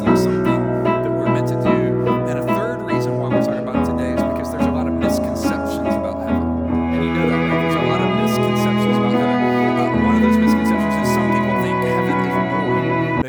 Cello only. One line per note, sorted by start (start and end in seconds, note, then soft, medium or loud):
0.04 0.12 G#3 medium
0.45 0.53 G#3 soft
0.85 0.93 G#3 medium
1.25 1.33 G#3 medium
1.66 1.74 G#3 medium
2.08 2.16 G#3 soft
2.48 2.56 G#3 medium
2.90 2.98 G#3 soft
3.32 3.40 G#3 medium
3.74 3.82 G#3 soft
4.16 4.24 G#3 soft
4.59 4.67 G#3 soft
5.02 5.10 G#3 soft
5.45 5.53 G#3 soft
5.87 5.95 G#3 soft
6.29 6.37 G#3 soft
6.70 7.94 E3 medium
7.92 8.15 F#3 medium
8.14 8.34 A3 medium
8.33 9.14 G#3 medium
9.13 9.94 B3 medium
9.95 10.76 A3 medium
10.75 11.56 G#3 medium
11.55 12.77 F#3 medium
12.76 13.15 E3 medium
13.15 13.22 D#3 medium